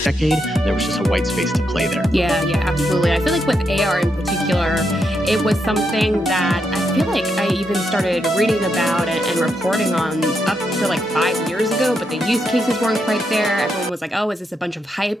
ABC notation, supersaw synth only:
X:1
M:4/4
L:1/8
Q:1/4=121
K:Bm
V:1 name="Supersaw synth"
z f d2 B3 e | z d B2 A3 d | z g e2 d3 g | z f d2 c3 f |
z e c2 B3 e | z d B2 A3 d | z f e2 d3 g |]